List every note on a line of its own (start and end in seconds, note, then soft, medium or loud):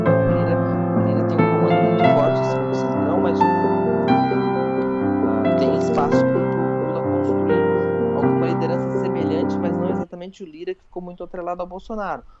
0.00 0.06 A1 soft
0.00 0.10 F3 soft
0.00 0.20 A3 soft
0.06 2.03 A1 medium
0.06 1.39 C5 medium
0.29 0.64 F3 soft
0.51 0.87 C4 soft
0.73 1.09 F3 soft
0.96 1.31 A2 soft
1.17 1.53 F3 soft
1.39 1.62 E3 soft
1.39 1.73 A4 medium
1.60 1.97 F3 soft
1.70 1.98 F5 medium
1.83 2.06 A3 soft
2.00 2.07 F5 medium
2.04 4.06 C2 medium
2.04 3.42 E5 medium
2.27 2.64 G3 soft
2.49 2.86 C4 soft
2.72 3.10 G3 soft
2.95 3.33 G2 soft
3.18 3.56 G3 soft
3.41 3.65 F3 soft
3.41 4.10 A5 medium
3.64 4.01 G3 soft
3.86 4.23 A#3 soft
4.08 6.09 C2 medium
4.08 5.45 G5 medium
4.31 4.69 G3 soft
4.55 4.92 C4 soft
4.78 5.14 G3 soft
5.01 5.37 G2 soft
5.23 5.59 G3 soft
5.45 5.68 F3 soft
5.45 5.79 E5 medium
5.67 6.04 G3 soft
5.89 6.26 A#3 soft
6.12 8.19 C2 soft
6.12 7.51 C5 medium
6.35 6.72 G3 soft
6.58 6.95 C4 soft
6.82 7.19 G3 soft
7.04 7.42 G2 soft
7.29 7.66 G3 soft
7.49 7.75 F3 soft
7.49 8.22 A#4 medium
7.75 8.14 G3 soft
8.00 8.38 A#3 soft
8.22 10.03 C2 soft
8.22 10.01 G4 medium
8.47 8.85 G3 soft
8.72 9.09 C4 soft
8.95 9.33 G3 soft
9.19 9.57 G2 soft
9.42 9.80 G3 soft
9.65 9.89 F3 soft
9.89 10.03 G3 soft